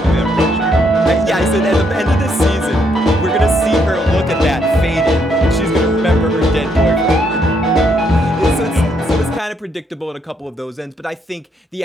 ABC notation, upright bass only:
X:1
M:4/4
L:1/8
Q:"Swing" 1/4=179
K:A
V:1 name="Upright bass" clef=bass
A,,, z C,, z F,,, z C,, z | D,, z F,, z F,, z D,, z | D,, z F,, z B,,, z ^D,, z | E,,, z G,,, z A,,, z E,,, z |
A,,, z C,, z F,,, z A,,, z | A,,, z C,, z D,, z A,,, z | E,,, z G,,, z D,, z E,,, z |]